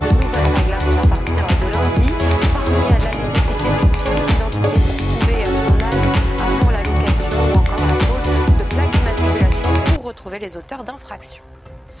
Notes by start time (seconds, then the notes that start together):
Already playing: A2 D3 F#3 D4 F#4 A4
0.10 D2, kick, closed hi-hat, shaker
0.22 finger snap, closed hi-hat, shaker
0.34 D2 D4 F#4 B4, open hi-hat, shaker
0.45 finger snap, closed hi-hat, shaker
0.57 D2, kick, clap, closed hi-hat, shaker
0.69 closed hi-hat
0.80 D2, open hi-hat, shaker
0.92 closed hi-hat, shaker
1.03 E2 B2 E3 G#3 E4 G#4 B4, kick, closed hi-hat, shaker
1.15 closed hi-hat
1.27 E2, finger snap, open hi-hat, shaker
1.38 closed hi-hat, shaker
1.50 E2, kick, clap, closed hi-hat, shaker
1.62 E4 G#4 B4, closed hi-hat
1.73 E2 E4 G#4 B4, open hi-hat, shaker
1.85 closed hi-hat, shaker
1.96 E2, kick, closed hi-hat, shaker
2.08 finger snap, closed hi-hat, shaker
2.20 E2 E4 G#4 C#5, open hi-hat, shaker
2.31 finger snap, closed hi-hat, shaker
2.43 E2, kick, clap, closed hi-hat, shaker
2.55 closed hi-hat
2.66 E2, open hi-hat, shaker
2.78 closed hi-hat, shaker
2.89 G#1 D3 D4 G#4 B4, kick, closed hi-hat, shaker
3.01 clap, closed hi-hat, shaker
3.13 G#1, finger snap, open hi-hat, shaker
3.24 closed hi-hat, shaker
3.36 G#1, kick, clap, closed hi-hat, shaker
3.48 D4 G#4 B4, closed hi-hat, shaker
3.59 G#1 D4 G#4 B4, open hi-hat, shaker
3.71 closed hi-hat, shaker
3.83 G#1, kick, closed hi-hat, shaker
3.94 finger snap, closed hi-hat, shaker
4.06 G#1 D4 G#4 C#5, open hi-hat, shaker
4.17 D4 G#4 B4, finger snap, closed hi-hat, shaker
4.29 D2, kick, clap, closed hi-hat, shaker
4.41 closed hi-hat, shaker
4.52 G#2, open hi-hat, shaker
4.64 D4 G#4 C#5, closed hi-hat, shaker
4.75 F#1 A2 C#3 F#3 C#4 F#4, kick, closed hi-hat, crash, shaker
4.87 closed hi-hat
4.99 F#1, finger snap, open hi-hat, ride, shaker
5.10 closed hi-hat, shaker
5.22 F#1, kick, clap, closed hi-hat, shaker
5.34 C#4 F#4 A4, closed hi-hat
5.45 F#1 C#4 F#4 A4, open hi-hat, ride, shaker
5.57 closed hi-hat, shaker
5.68 F#1, kick, closed hi-hat, shaker
5.80 finger snap, closed hi-hat, shaker
5.92 F#1 C#4 F#4 B4, open hi-hat, ride, shaker
6.03 finger snap, closed hi-hat, shaker
6.15 F#1, kick, clap, closed hi-hat, shaker
6.27 closed hi-hat
6.38 F#1, open hi-hat, ride, shaker
6.50 closed hi-hat, shaker
6.61 D2 D3 D4 F#4 A4, kick, closed hi-hat, shaker
6.73 closed hi-hat
6.85 D2, finger snap, open hi-hat, ride, shaker
6.96 closed hi-hat, shaker
7.08 D2, kick, clap, closed hi-hat, shaker
7.20 D4 F#4 A4, closed hi-hat
7.31 D2 D4 F#4 A4, open hi-hat, ride, shaker
7.43 closed hi-hat, shaker
7.54 D2, kick, closed hi-hat, shaker
7.66 finger snap, closed hi-hat, shaker
7.78 D2 D4 F#4 B4, open hi-hat, ride, shaker
7.89 finger snap, closed hi-hat, shaker
8.01 D2, kick, clap, closed hi-hat, shaker
8.13 closed hi-hat
8.24 D2, open hi-hat, ride, shaker
8.36 closed hi-hat, shaker
8.48 E2 B2 E3 G#3 E4 G#4 B4, kick, closed hi-hat, shaker
8.59 closed hi-hat
8.71 E2, finger snap, open hi-hat, ride, shaker
8.82 closed hi-hat, shaker
8.94 E2, kick, clap, closed hi-hat, shaker
9.06 E4 G#4 B4, closed hi-hat
9.17 E2 E4 G#4 B4, open hi-hat, ride, shaker
9.29 closed hi-hat, shaker
9.41 E2, kick, closed hi-hat, shaker
9.52 finger snap, closed hi-hat, shaker
9.64 E2 E4 G#4 C#5, open hi-hat, ride, shaker
9.75 finger snap, closed hi-hat, shaker
9.87 E2, kick, clap, closed hi-hat, shaker